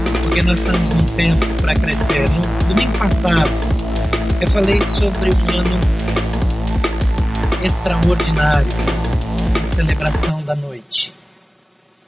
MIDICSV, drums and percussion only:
0, 0, Header, 1, 2, 480
1, 0, Start_track
1, 0, Tempo, 338983
1, 566, Time_signature, 4, 2, 24, 8
1, 14581, End_track
2, 0, Start_track
2, 0, Title_t, "Drums"
2, 88, Note_on_c, 9, 38, 62
2, 88, Note_on_c, 9, 42, 85
2, 208, Note_off_c, 9, 38, 0
2, 208, Note_on_c, 9, 38, 62
2, 229, Note_off_c, 9, 42, 0
2, 328, Note_on_c, 9, 42, 102
2, 328, Note_on_c, 9, 51, 78
2, 349, Note_off_c, 9, 38, 0
2, 448, Note_on_c, 9, 38, 90
2, 469, Note_off_c, 9, 42, 0
2, 469, Note_off_c, 9, 51, 0
2, 567, Note_on_c, 9, 36, 127
2, 568, Note_on_c, 9, 42, 84
2, 568, Note_on_c, 9, 49, 77
2, 590, Note_off_c, 9, 38, 0
2, 709, Note_off_c, 9, 36, 0
2, 710, Note_off_c, 9, 42, 0
2, 710, Note_off_c, 9, 49, 0
2, 808, Note_on_c, 9, 42, 97
2, 808, Note_on_c, 9, 51, 73
2, 928, Note_on_c, 9, 38, 38
2, 949, Note_off_c, 9, 42, 0
2, 949, Note_off_c, 9, 51, 0
2, 1048, Note_off_c, 9, 38, 0
2, 1048, Note_on_c, 9, 38, 121
2, 1048, Note_on_c, 9, 42, 84
2, 1189, Note_off_c, 9, 38, 0
2, 1189, Note_off_c, 9, 42, 0
2, 1288, Note_on_c, 9, 37, 51
2, 1288, Note_on_c, 9, 42, 99
2, 1288, Note_on_c, 9, 51, 75
2, 1407, Note_on_c, 9, 36, 112
2, 1429, Note_off_c, 9, 37, 0
2, 1429, Note_off_c, 9, 42, 0
2, 1429, Note_off_c, 9, 51, 0
2, 1527, Note_on_c, 9, 42, 84
2, 1549, Note_off_c, 9, 36, 0
2, 1669, Note_off_c, 9, 42, 0
2, 1767, Note_on_c, 9, 42, 101
2, 1767, Note_on_c, 9, 51, 75
2, 1887, Note_on_c, 9, 36, 63
2, 1909, Note_off_c, 9, 42, 0
2, 1909, Note_off_c, 9, 51, 0
2, 2007, Note_on_c, 9, 38, 117
2, 2007, Note_on_c, 9, 42, 85
2, 2029, Note_off_c, 9, 36, 0
2, 2127, Note_on_c, 9, 37, 36
2, 2148, Note_off_c, 9, 38, 0
2, 2148, Note_off_c, 9, 42, 0
2, 2247, Note_on_c, 9, 36, 107
2, 2247, Note_on_c, 9, 42, 99
2, 2247, Note_on_c, 9, 51, 74
2, 2269, Note_off_c, 9, 37, 0
2, 2389, Note_off_c, 9, 36, 0
2, 2389, Note_off_c, 9, 42, 0
2, 2389, Note_off_c, 9, 51, 0
2, 2487, Note_on_c, 9, 36, 125
2, 2487, Note_on_c, 9, 42, 79
2, 2629, Note_off_c, 9, 36, 0
2, 2629, Note_off_c, 9, 42, 0
2, 2727, Note_on_c, 9, 42, 94
2, 2727, Note_on_c, 9, 51, 71
2, 2847, Note_on_c, 9, 36, 65
2, 2847, Note_on_c, 9, 37, 57
2, 2869, Note_off_c, 9, 42, 0
2, 2869, Note_off_c, 9, 51, 0
2, 2967, Note_on_c, 9, 38, 126
2, 2967, Note_on_c, 9, 42, 84
2, 2989, Note_off_c, 9, 36, 0
2, 2989, Note_off_c, 9, 37, 0
2, 3108, Note_off_c, 9, 38, 0
2, 3108, Note_off_c, 9, 42, 0
2, 3207, Note_on_c, 9, 36, 114
2, 3207, Note_on_c, 9, 46, 75
2, 3207, Note_on_c, 9, 51, 71
2, 3348, Note_off_c, 9, 46, 0
2, 3348, Note_off_c, 9, 51, 0
2, 3349, Note_off_c, 9, 36, 0
2, 3447, Note_on_c, 9, 37, 37
2, 3447, Note_on_c, 9, 42, 82
2, 3588, Note_off_c, 9, 37, 0
2, 3588, Note_off_c, 9, 42, 0
2, 3687, Note_on_c, 9, 36, 120
2, 3687, Note_on_c, 9, 42, 97
2, 3687, Note_on_c, 9, 51, 73
2, 3829, Note_off_c, 9, 36, 0
2, 3829, Note_off_c, 9, 42, 0
2, 3829, Note_off_c, 9, 51, 0
2, 3927, Note_on_c, 9, 38, 123
2, 3927, Note_on_c, 9, 42, 81
2, 4069, Note_off_c, 9, 38, 0
2, 4069, Note_off_c, 9, 42, 0
2, 4167, Note_on_c, 9, 37, 36
2, 4167, Note_on_c, 9, 38, 39
2, 4167, Note_on_c, 9, 42, 97
2, 4167, Note_on_c, 9, 51, 74
2, 4309, Note_off_c, 9, 37, 0
2, 4309, Note_off_c, 9, 38, 0
2, 4309, Note_off_c, 9, 42, 0
2, 4309, Note_off_c, 9, 51, 0
2, 4407, Note_on_c, 9, 36, 127
2, 4408, Note_on_c, 9, 42, 77
2, 4549, Note_off_c, 9, 36, 0
2, 4549, Note_off_c, 9, 42, 0
2, 4647, Note_on_c, 9, 42, 93
2, 4647, Note_on_c, 9, 51, 74
2, 4768, Note_on_c, 9, 38, 39
2, 4789, Note_off_c, 9, 42, 0
2, 4789, Note_off_c, 9, 51, 0
2, 4888, Note_off_c, 9, 38, 0
2, 4888, Note_on_c, 9, 38, 127
2, 4888, Note_on_c, 9, 42, 77
2, 5029, Note_off_c, 9, 38, 0
2, 5029, Note_off_c, 9, 42, 0
2, 5128, Note_on_c, 9, 37, 50
2, 5128, Note_on_c, 9, 42, 92
2, 5128, Note_on_c, 9, 51, 75
2, 5247, Note_on_c, 9, 36, 123
2, 5270, Note_off_c, 9, 37, 0
2, 5270, Note_off_c, 9, 42, 0
2, 5270, Note_off_c, 9, 51, 0
2, 5368, Note_on_c, 9, 42, 82
2, 5389, Note_off_c, 9, 36, 0
2, 5509, Note_off_c, 9, 42, 0
2, 5608, Note_on_c, 9, 42, 91
2, 5608, Note_on_c, 9, 51, 71
2, 5727, Note_on_c, 9, 36, 67
2, 5749, Note_off_c, 9, 42, 0
2, 5749, Note_off_c, 9, 51, 0
2, 5848, Note_on_c, 9, 38, 126
2, 5848, Note_on_c, 9, 42, 77
2, 5868, Note_off_c, 9, 36, 0
2, 5967, Note_on_c, 9, 37, 34
2, 5989, Note_off_c, 9, 38, 0
2, 5989, Note_off_c, 9, 42, 0
2, 6087, Note_on_c, 9, 36, 112
2, 6087, Note_on_c, 9, 42, 94
2, 6087, Note_on_c, 9, 51, 69
2, 6109, Note_off_c, 9, 37, 0
2, 6228, Note_off_c, 9, 36, 0
2, 6229, Note_off_c, 9, 42, 0
2, 6229, Note_off_c, 9, 51, 0
2, 6327, Note_on_c, 9, 36, 127
2, 6327, Note_on_c, 9, 42, 74
2, 6468, Note_off_c, 9, 36, 0
2, 6469, Note_off_c, 9, 42, 0
2, 6567, Note_on_c, 9, 42, 90
2, 6567, Note_on_c, 9, 51, 75
2, 6687, Note_on_c, 9, 36, 67
2, 6687, Note_on_c, 9, 37, 54
2, 6709, Note_off_c, 9, 42, 0
2, 6709, Note_off_c, 9, 51, 0
2, 6807, Note_on_c, 9, 38, 123
2, 6807, Note_on_c, 9, 42, 75
2, 6828, Note_off_c, 9, 36, 0
2, 6829, Note_off_c, 9, 37, 0
2, 6949, Note_off_c, 9, 38, 0
2, 6949, Note_off_c, 9, 42, 0
2, 7047, Note_on_c, 9, 36, 114
2, 7047, Note_on_c, 9, 46, 80
2, 7047, Note_on_c, 9, 51, 74
2, 7188, Note_off_c, 9, 36, 0
2, 7188, Note_off_c, 9, 46, 0
2, 7188, Note_off_c, 9, 51, 0
2, 7287, Note_on_c, 9, 37, 37
2, 7287, Note_on_c, 9, 42, 78
2, 7429, Note_off_c, 9, 37, 0
2, 7429, Note_off_c, 9, 42, 0
2, 7527, Note_on_c, 9, 36, 120
2, 7527, Note_on_c, 9, 42, 91
2, 7527, Note_on_c, 9, 51, 73
2, 7668, Note_off_c, 9, 36, 0
2, 7669, Note_off_c, 9, 42, 0
2, 7669, Note_off_c, 9, 51, 0
2, 7767, Note_on_c, 9, 38, 127
2, 7767, Note_on_c, 9, 42, 75
2, 7909, Note_off_c, 9, 38, 0
2, 7909, Note_off_c, 9, 42, 0
2, 8007, Note_on_c, 9, 37, 33
2, 8007, Note_on_c, 9, 38, 39
2, 8007, Note_on_c, 9, 42, 92
2, 8007, Note_on_c, 9, 51, 74
2, 8149, Note_off_c, 9, 37, 0
2, 8149, Note_off_c, 9, 38, 0
2, 8149, Note_off_c, 9, 42, 0
2, 8149, Note_off_c, 9, 51, 0
2, 8247, Note_on_c, 9, 36, 123
2, 8247, Note_on_c, 9, 42, 76
2, 8388, Note_off_c, 9, 36, 0
2, 8389, Note_off_c, 9, 42, 0
2, 8487, Note_on_c, 9, 42, 90
2, 8487, Note_on_c, 9, 51, 77
2, 8607, Note_on_c, 9, 38, 37
2, 8629, Note_off_c, 9, 42, 0
2, 8629, Note_off_c, 9, 51, 0
2, 8727, Note_off_c, 9, 38, 0
2, 8727, Note_on_c, 9, 38, 124
2, 8727, Note_on_c, 9, 42, 76
2, 8869, Note_off_c, 9, 38, 0
2, 8869, Note_off_c, 9, 42, 0
2, 8968, Note_on_c, 9, 37, 46
2, 8968, Note_on_c, 9, 42, 92
2, 8968, Note_on_c, 9, 51, 76
2, 9087, Note_on_c, 9, 36, 115
2, 9109, Note_off_c, 9, 37, 0
2, 9109, Note_off_c, 9, 42, 0
2, 9109, Note_off_c, 9, 51, 0
2, 9208, Note_on_c, 9, 42, 78
2, 9228, Note_off_c, 9, 36, 0
2, 9350, Note_off_c, 9, 42, 0
2, 9448, Note_on_c, 9, 42, 92
2, 9448, Note_on_c, 9, 51, 77
2, 9567, Note_on_c, 9, 36, 62
2, 9589, Note_off_c, 9, 42, 0
2, 9589, Note_off_c, 9, 51, 0
2, 9687, Note_on_c, 9, 38, 121
2, 9687, Note_on_c, 9, 42, 76
2, 9709, Note_off_c, 9, 36, 0
2, 9808, Note_on_c, 9, 37, 33
2, 9829, Note_off_c, 9, 38, 0
2, 9829, Note_off_c, 9, 42, 0
2, 9927, Note_on_c, 9, 36, 109
2, 9928, Note_on_c, 9, 42, 95
2, 9928, Note_on_c, 9, 51, 76
2, 9949, Note_off_c, 9, 37, 0
2, 10068, Note_off_c, 9, 36, 0
2, 10069, Note_off_c, 9, 42, 0
2, 10069, Note_off_c, 9, 51, 0
2, 10167, Note_on_c, 9, 36, 115
2, 10167, Note_on_c, 9, 42, 76
2, 10308, Note_off_c, 9, 36, 0
2, 10309, Note_off_c, 9, 42, 0
2, 10407, Note_on_c, 9, 42, 94
2, 10407, Note_on_c, 9, 51, 79
2, 10527, Note_on_c, 9, 36, 62
2, 10528, Note_on_c, 9, 37, 54
2, 10549, Note_off_c, 9, 42, 0
2, 10549, Note_off_c, 9, 51, 0
2, 10647, Note_on_c, 9, 38, 116
2, 10647, Note_on_c, 9, 42, 81
2, 10668, Note_off_c, 9, 36, 0
2, 10669, Note_off_c, 9, 37, 0
2, 10789, Note_off_c, 9, 38, 0
2, 10789, Note_off_c, 9, 42, 0
2, 10887, Note_on_c, 9, 36, 107
2, 10887, Note_on_c, 9, 46, 84
2, 10887, Note_on_c, 9, 51, 78
2, 11028, Note_off_c, 9, 36, 0
2, 11028, Note_off_c, 9, 46, 0
2, 11028, Note_off_c, 9, 51, 0
2, 11127, Note_on_c, 9, 37, 36
2, 11127, Note_on_c, 9, 42, 83
2, 11269, Note_off_c, 9, 37, 0
2, 11269, Note_off_c, 9, 42, 0
2, 11367, Note_on_c, 9, 36, 109
2, 11367, Note_on_c, 9, 42, 95
2, 11367, Note_on_c, 9, 51, 76
2, 11508, Note_off_c, 9, 36, 0
2, 11509, Note_off_c, 9, 42, 0
2, 11509, Note_off_c, 9, 51, 0
2, 11607, Note_on_c, 9, 38, 116
2, 11607, Note_on_c, 9, 42, 82
2, 11749, Note_off_c, 9, 38, 0
2, 11749, Note_off_c, 9, 42, 0
2, 11847, Note_on_c, 9, 37, 31
2, 11847, Note_on_c, 9, 38, 35
2, 11847, Note_on_c, 9, 42, 92
2, 11847, Note_on_c, 9, 51, 81
2, 11989, Note_off_c, 9, 37, 0
2, 11989, Note_off_c, 9, 38, 0
2, 11989, Note_off_c, 9, 42, 0
2, 11989, Note_off_c, 9, 51, 0
2, 12087, Note_on_c, 9, 36, 115
2, 12087, Note_on_c, 9, 42, 80
2, 12228, Note_off_c, 9, 36, 0
2, 12228, Note_off_c, 9, 42, 0
2, 12327, Note_on_c, 9, 42, 100
2, 12327, Note_on_c, 9, 51, 77
2, 12447, Note_on_c, 9, 38, 35
2, 12468, Note_off_c, 9, 42, 0
2, 12468, Note_off_c, 9, 51, 0
2, 12567, Note_off_c, 9, 38, 0
2, 12567, Note_on_c, 9, 38, 114
2, 12567, Note_on_c, 9, 42, 84
2, 12709, Note_off_c, 9, 38, 0
2, 12709, Note_off_c, 9, 42, 0
2, 12807, Note_on_c, 9, 37, 47
2, 12807, Note_on_c, 9, 42, 102
2, 12807, Note_on_c, 9, 51, 83
2, 12927, Note_on_c, 9, 36, 106
2, 12949, Note_off_c, 9, 37, 0
2, 12949, Note_off_c, 9, 42, 0
2, 12949, Note_off_c, 9, 51, 0
2, 13047, Note_on_c, 9, 42, 85
2, 13068, Note_off_c, 9, 36, 0
2, 13188, Note_off_c, 9, 42, 0
2, 13287, Note_on_c, 9, 42, 100
2, 13287, Note_on_c, 9, 51, 80
2, 13407, Note_on_c, 9, 36, 60
2, 13428, Note_off_c, 9, 42, 0
2, 13428, Note_off_c, 9, 51, 0
2, 13527, Note_on_c, 9, 38, 117
2, 13527, Note_on_c, 9, 42, 79
2, 13548, Note_off_c, 9, 36, 0
2, 13648, Note_on_c, 9, 37, 35
2, 13669, Note_off_c, 9, 38, 0
2, 13669, Note_off_c, 9, 42, 0
2, 13767, Note_on_c, 9, 36, 100
2, 13767, Note_on_c, 9, 42, 100
2, 13767, Note_on_c, 9, 51, 78
2, 13789, Note_off_c, 9, 37, 0
2, 13908, Note_off_c, 9, 36, 0
2, 13909, Note_off_c, 9, 42, 0
2, 13909, Note_off_c, 9, 51, 0
2, 14007, Note_on_c, 9, 36, 116
2, 14008, Note_on_c, 9, 42, 81
2, 14148, Note_off_c, 9, 36, 0
2, 14149, Note_off_c, 9, 42, 0
2, 14247, Note_on_c, 9, 42, 98
2, 14247, Note_on_c, 9, 51, 77
2, 14367, Note_on_c, 9, 36, 63
2, 14367, Note_on_c, 9, 37, 57
2, 14389, Note_off_c, 9, 42, 0
2, 14389, Note_off_c, 9, 51, 0
2, 14487, Note_on_c, 9, 38, 120
2, 14487, Note_on_c, 9, 42, 88
2, 14508, Note_off_c, 9, 36, 0
2, 14509, Note_off_c, 9, 37, 0
2, 14581, Note_off_c, 9, 38, 0
2, 14581, Note_off_c, 9, 42, 0
2, 14581, End_track
0, 0, End_of_file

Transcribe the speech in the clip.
Porque nós estamos num tempo para crescer. No domingo passado, eu falei sobre um ano extraordinário na, na celebração da noite.